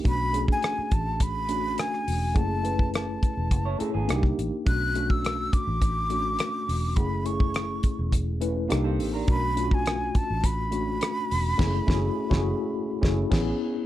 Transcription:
<<
  \new Staff \with { instrumentName = "Flute" } { \time 4/4 \key b \dorian \tempo 4 = 104 b''8. gis''8. a''8 b''4 gis''4 | a''4 a''2 r4 | fis'''8. e'''8. d'''2~ d'''8 | b''8 cis'''4. r2 |
b''8. gis''8. a''8 b''2~ | b''2. r4 | }
  \new Staff \with { instrumentName = "Clean electric guitar" } { \time 4/4 \key b \dorian r1 | r2 r16 <e' cis''>16 <cis' a'>16 <b gis'>8 r8. | r1 | r2. <a eis'>16 <c' a'>8 <d' bes'>16~ |
<d' bes'>16 r2. r8. | r1 | }
  \new Staff \with { instrumentName = "Tine electric piano" } { \time 4/4 \key b \dorian <a cis' d' fis'>8 <a cis' d' gis'>4.~ <a cis' d' gis'>16 r16 <a cis' d' fis'>4. | <a cis' e' gis'>8 <a cis' e' b'>4.~ <a cis' e' b'>16 r16 <a cis' e' gis'>8 <bes d' ees' fis' g'>4 | <a cis' d' fis'>8 <a cis' d' fis'>4.~ <a cis' d' fis'>16 r16 <a cis' d' fis'>4. | <a cis' e' gis'>8 <a cis' e' gis'>4.~ <a cis' e' gis'>16 r16 <a cis' e' b'>8 <bes d' ees' g'>4 |
<a cis' d' fis'>8 <a cis' d' eis' fis'>4.~ <a cis' d' eis' fis'>16 r16 <a cis' d' fis'>4. | <a cis' e' gis'>8 <a cis' e' fis' gis'>8 r16 <a cis' e' fis' gis'>8 r8. <a cis' e' gis'>8 <b cis' e' gis'>8 r8 | }
  \new Staff \with { instrumentName = "Fingered electric bass" } { \clef bass \time 4/4 \key b \dorian b,,4 r8 a,,4. r8 e,,8 | fis,,4. r16 e,,16 fis,,8 r16 gis,,16 c,8 a,,16 r16 | b,,4. r16 a,,4~ a,,16 r8 e,,8 | fis,,4. r16 e,,4~ e,,16 c,8 a,,8 |
b,,4. r16 a,,4~ a,,16 r8 e,,8 | fis,,8 fis,,8 r16 fis,,8 r8. fis,,8 a,,8 r8 | }
  \new DrumStaff \with { instrumentName = "Drums" } \drummode { \time 4/4 <hh bd>8 hh16 bd16 <hh ss>8 <hh bd>8 <hh bd>8 hh8 <hh ss>16 ss16 hho8 | <hh bd>8 hh16 bd16 <hh ss>8 <hh bd>8 <hh bd>8 hh8 <hh ss>16 <bd ss>16 hh8 | <hh bd>8 hh16 bd16 <hh ss>8 <hh bd>8 <hh bd>8 hh8 <hh ss>8 hho8 | <hh bd>8 hh16 bd16 <hh ss>8 <hh bd>8 <hh bd>8 hh8 <hh ss>8 hho8 |
<hh bd>8 hh16 bd16 <hh ss>8 <hh bd>8 <hh bd>8 hh8 <hh ss>8 hho8 | <cymc bd sn>8 <bd sn>8 r16 <bd sn>8. r8 <bd sn>8 <cymc bd sn>4 | }
>>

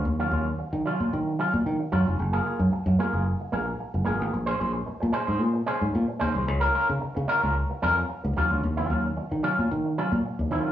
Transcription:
<<
  \new Staff \with { instrumentName = "Clean electric guitar" } { \time 4/4 \key ees \dorian \tempo 4 = 112 r16 <ges des' f'>16 <ges des' f'>16 r8. <ges des' f'>16 <ges des' f'>16 r8 <ges des' f'>16 r8. <ges des' f'>16 <ges des' f'>16 | r16 <bes f' aes'>16 <bes f' aes'>16 r8. <bes f' aes'>16 <bes f' aes'>16 r8 <bes f' aes'>16 r8. <bes f' aes'>16 <bes f' aes'>16 | r16 <des' aes' c''>16 <des' aes' c''>16 r8. <des' aes' c''>16 <des' aes' c''>16 r8 <des' aes' c''>16 r8. <des' aes' c''>16 <des' aes' c''>16 | r16 <des' f' bes'>16 <des' f' bes'>16 r8. <des' f' bes'>16 <des' f' bes'>16 r8 <des' f' bes'>16 r8. <ges des' f'>16 <ges des' f'>16 |
r16 <ges des' f'>16 <ges des' f'>16 r8. <ges des' f'>16 <ges des' f'>16 r8 <ges des' f'>16 r8. <ges des' f'>16 <ges des' f'>16 | }
  \new Staff \with { instrumentName = "Fingered electric bass" } { \clef bass \time 4/4 \key ees \dorian ees,8 ees,8 r16 ees16 r16 bes,16 ees8 r16 bes,16 ees16 r16 ges,16 f,,16 | ges,,8 r16 ges,16 r16 ges,16 r16 ges,,8 r16 bes,,8 r16 ges,,16 aes,,16 a,,16 | bes,,8 bes,,8 r16 bes,16 r16 aes,16 bes,8 r16 aes,16 bes,16 r16 ees,16 c,16 | des,8 r16 des16 r16 des16 r16 des,8 r16 f,8 r16 des,16 ees,16 d,16 |
ees,8 ees,8 r16 ees16 r16 bes,16 ees8 r16 bes,16 r16 ees,16 ees8 | }
>>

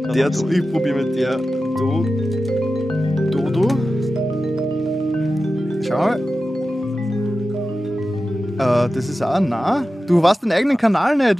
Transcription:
\new Staff \with { instrumentName = "Marimba" } { \time 3/4 \key ees \major \tempo 4 = 106 << { r4 r16 c''8 r4 r16 | r4 r16 c''8 r8. g'8 | r4 r16 ees''8 r4 r16 | r4 r16 c''8 r4 r16 |
r4 r16 ees''8 r8. g'8 | r4 r16 d''8 r4 r16 | } \\ { ees16 g16 g'16 f'16 g'8 c'16 g'16 c''16 c'16 c''16 c'16 | aes,16 bes16 bes'16 aes'16 bes'8 c'16 bes'16 ees16 g8 f'16 | c16 bes16 bes'16 aes'16 bes'8 ees'16 bes'16 ees''16 ees'16 ees''16 ees'16 | ees16 g16 g'16 f'16 g'8 c'16 g'16 c''16 c'16 c''16 c'16 |
bes,16 aes16 aes'16 g'16 aes'8 ees'16 aes'16 aes,16 g8 f'16 | ees16 g16 g'16 f'16 g'8 d'16 g'16 d''16 d'16 d''16 d'16 | } >> }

